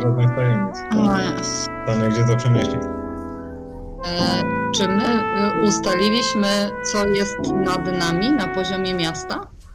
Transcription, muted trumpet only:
0, 0, Header, 1, 2, 480
1, 0, Start_track
1, 0, Tempo, 808625
1, 557, Time_signature, 4, 2, 24, 8
1, 5520, End_track
2, 0, Start_track
2, 0, Title_t, "Muted trumpet"
2, 0, Program_c, 0, 59
2, 0, Note_on_c, 0, 64, 73
2, 106, Note_on_c, 0, 62, 75
2, 115, Note_off_c, 0, 64, 0
2, 427, Note_on_c, 0, 66, 65
2, 436, Note_off_c, 0, 62, 0
2, 577, Note_on_c, 0, 64, 75
2, 586, Note_off_c, 0, 66, 0
2, 2117, Note_off_c, 0, 64, 0
2, 2363, Note_on_c, 0, 72, 70
2, 2516, Note_on_c, 0, 71, 86
2, 2525, Note_off_c, 0, 72, 0
2, 2834, Note_on_c, 0, 69, 91
2, 2843, Note_off_c, 0, 71, 0
2, 3470, Note_on_c, 0, 72, 77
2, 3478, Note_off_c, 0, 69, 0
2, 3945, Note_on_c, 0, 71, 77
2, 3954, Note_off_c, 0, 72, 0
2, 4433, Note_on_c, 0, 66, 81
2, 4442, Note_off_c, 0, 71, 0
2, 5520, Note_off_c, 0, 66, 0
2, 5520, End_track
0, 0, End_of_file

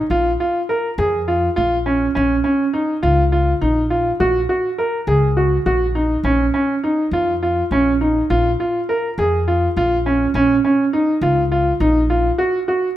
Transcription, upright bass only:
0, 0, Header, 1, 2, 480
1, 0, Start_track
1, 0, Key_signature, -5, "minor"
1, 0, Tempo, 584795
1, 91, Time_signature, 7, 3, 24, 8
1, 10638, End_track
2, 0, Start_track
2, 0, Title_t, "Upright bass"
2, 0, Program_c, 0, 32
2, 81, Note_on_c, 0, 34, 69
2, 287, Note_off_c, 0, 34, 0
2, 804, Note_on_c, 0, 41, 80
2, 1209, Note_off_c, 0, 41, 0
2, 1292, Note_on_c, 0, 34, 67
2, 1694, Note_off_c, 0, 34, 0
2, 1777, Note_on_c, 0, 34, 73
2, 1976, Note_off_c, 0, 34, 0
2, 2488, Note_on_c, 0, 37, 78
2, 2891, Note_off_c, 0, 37, 0
2, 2968, Note_on_c, 0, 34, 67
2, 3371, Note_off_c, 0, 34, 0
2, 3448, Note_on_c, 0, 34, 72
2, 3650, Note_off_c, 0, 34, 0
2, 4162, Note_on_c, 0, 37, 76
2, 4568, Note_off_c, 0, 37, 0
2, 4645, Note_on_c, 0, 34, 69
2, 5049, Note_off_c, 0, 34, 0
2, 5117, Note_on_c, 0, 34, 71
2, 5324, Note_off_c, 0, 34, 0
2, 5840, Note_on_c, 0, 41, 74
2, 6246, Note_off_c, 0, 41, 0
2, 6326, Note_on_c, 0, 34, 68
2, 6730, Note_off_c, 0, 34, 0
2, 6812, Note_on_c, 0, 34, 72
2, 7013, Note_off_c, 0, 34, 0
2, 7533, Note_on_c, 0, 41, 74
2, 7934, Note_off_c, 0, 41, 0
2, 8015, Note_on_c, 0, 34, 72
2, 8416, Note_off_c, 0, 34, 0
2, 8488, Note_on_c, 0, 34, 79
2, 8690, Note_off_c, 0, 34, 0
2, 9205, Note_on_c, 0, 37, 81
2, 9610, Note_off_c, 0, 37, 0
2, 9687, Note_on_c, 0, 34, 74
2, 10091, Note_off_c, 0, 34, 0
2, 10638, End_track
0, 0, End_of_file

